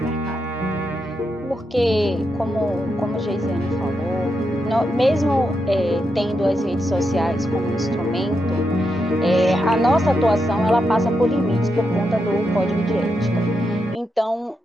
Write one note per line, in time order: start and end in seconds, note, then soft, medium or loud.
0.01 1.73 D#2 soft
0.01 1.48 D#3 soft
0.60 1.54 F#3 soft
1.19 1.73 F4 soft
1.19 1.73 A#4 soft
1.76 3.38 F#2 soft
1.76 6.68 A#2 soft
1.76 6.68 A#3 soft
1.76 6.68 G#4 soft
1.76 6.69 C#5 soft
1.90 2.13 G#3 soft
2.04 2.17 C#4 soft
2.04 2.17 A#4 soft
2.18 2.63 C#3 soft
2.46 2.68 G#3 soft
2.60 2.73 C#4 soft
2.60 2.73 A#4 soft
2.74 2.96 C#3 soft
2.88 3.10 G#3 soft
3.01 3.23 C#3 soft
3.15 3.27 C#4 soft
3.15 3.28 A#4 soft
3.29 3.51 G#3 soft
3.42 5.04 F#2 soft
3.56 3.78 C#3 soft
3.70 3.83 C#4 soft
3.70 3.83 A#4 soft
3.83 4.28 G#3 soft
4.11 4.33 C#3 soft
4.25 4.37 C#4 soft
4.25 4.38 A#4 soft
4.39 4.61 G#3 soft
4.52 4.75 C#3 soft
4.67 4.89 G#3 soft
4.80 4.93 C#4 soft
4.80 4.94 A#4 soft
4.95 5.17 C#3 soft
5.09 6.68 F#2 soft
5.23 5.44 G#3 soft
5.37 5.49 C#4 soft
5.37 5.49 A#4 soft
5.49 5.93 C#3 soft
5.77 5.99 G#3 soft
5.90 6.03 C#4 soft
5.90 6.03 A#4 soft
6.04 6.26 C#3 soft
6.18 6.40 G#3 soft
6.32 6.53 C#3 soft
6.45 6.57 C#4 soft
6.45 6.57 A#4 soft
6.58 6.80 G#3 soft
6.72 8.28 F#2 soft
6.72 8.34 A#2 soft
6.72 11.46 A#3 medium
6.72 8.28 G#4 soft
6.72 8.28 C#5 medium
6.85 7.07 C#3 soft
6.99 7.11 C#4 soft
6.99 7.11 A#4 soft
7.12 7.55 G#3 soft
7.38 7.60 C#3 soft
7.52 7.64 C#4 soft
7.52 7.64 A#4 soft
7.66 7.87 G#3 soft
7.79 8.00 C#3 soft
7.91 8.13 G#3 soft
8.05 8.17 C#4 soft
8.05 8.17 A#4 soft
8.17 8.31 C#3 soft
8.31 9.85 F#2 soft
8.31 11.49 D#3 soft
8.31 11.50 A#4 medium
8.31 11.50 D#5 medium
8.43 8.65 A#3 soft
8.57 8.69 D#4 soft
8.57 8.70 A#4 soft
8.71 9.13 F#3 soft
8.98 9.19 A#3 soft
9.10 9.22 D#4 soft
9.10 9.23 A#4 soft
9.23 9.45 F#3 soft
9.36 9.58 A#3 soft
9.49 9.71 F#3 soft
9.63 9.75 D#4 soft
9.63 9.76 A#4 soft
9.76 9.97 A#3 soft
9.88 11.45 F#2 medium
10.03 10.24 F#3 soft
10.16 10.28 D#4 soft
10.16 10.28 A#4 soft
10.29 10.72 A#3 soft
10.57 10.78 F#3 soft
10.70 10.81 D#4 soft
10.70 10.82 A#4 soft
10.84 11.04 A#3 soft
10.96 11.17 F#3 soft
11.09 11.30 A#3 soft
11.21 11.34 D#4 soft
11.21 11.34 A#4 soft
11.35 11.49 F#3 soft
11.48 13.12 A#2 medium
11.48 13.95 G#3 medium
11.48 13.95 A#3 medium
11.48 13.95 G#4 medium
11.48 13.95 C#5 medium
11.62 11.84 G#3 soft
11.76 11.88 C#4 soft
11.76 11.89 A#4 soft
11.90 12.34 F3 soft
12.18 12.40 G#3 soft
12.31 12.44 C#4 soft
12.31 12.44 A#4 soft
12.45 12.67 F3 soft
12.58 12.81 G#3 soft
12.72 12.96 F3 soft
12.88 13.01 C#4 soft
12.88 13.01 A#4 soft
13.03 13.26 G#3 soft
13.17 13.95 A#2 soft
13.32 13.55 F3 soft
13.46 13.59 C#4 soft
13.46 13.60 A#4 soft
13.61 13.95 G#3 soft
13.92 13.95 F3 soft